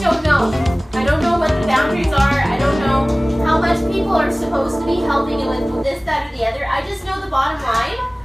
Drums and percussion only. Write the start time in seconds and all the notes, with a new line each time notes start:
0.11 snare
0.25 kick
0.39 open hi-hat
0.53 snare, closed hi-hat
0.66 kick, closed hi-hat
0.79 closed hi-hat
0.93 closed hi-hat
1.08 kick, closed hi-hat
1.22 snare
1.49 kick, closed hi-hat
1.63 closed hi-hat
1.76 closed hi-hat
1.90 closed hi-hat
2.04 kick, closed hi-hat
2.18 kick, closed hi-hat
2.31 snare
2.45 closed hi-hat
2.59 open hi-hat
2.73 snare, closed hi-hat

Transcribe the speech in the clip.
don't know. I don't know what the boundaries are. I don't know how much people are supposed to be helping with this, that, or the other. I just know the bottom line